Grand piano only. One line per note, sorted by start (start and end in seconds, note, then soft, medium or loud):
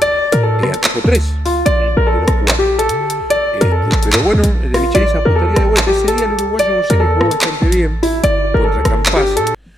0.02 0.31 D5 loud
0.32 0.41 A#4 medium
0.43 1.42 A4 medium
1.45 1.63 F4 medium
1.66 1.95 D5 loud
1.97 2.06 A#4 medium
2.07 2.55 A4 medium
2.59 2.76 G4 medium
2.79 3.27 A4 medium
3.30 3.59 D5 loud
3.61 3.70 A#4 medium
3.72 4.70 A4 medium
4.75 4.92 F4 medium
4.95 5.24 D5 loud
5.25 5.34 A#4 medium
5.36 5.84 A4 medium
5.87 6.04 G4 medium
6.08 6.56 A4 medium
6.59 6.88 D5 loud
6.90 6.99 A#4 medium
7.00 7.99 A4 medium
8.03 8.20 E4 medium
8.24 8.52 D5 loud
8.54 8.63 A#4 medium
8.64 9.13 A4 medium
9.16 9.33 G4 medium
9.36 9.55 A4 medium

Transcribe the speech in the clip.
Eh, atajó tres Sí. de los cuatro. Este, pero bueno, de Michelis apostaría de vuelta. Ese día el uruguayo Boselli jugó bastante bien contra Campás.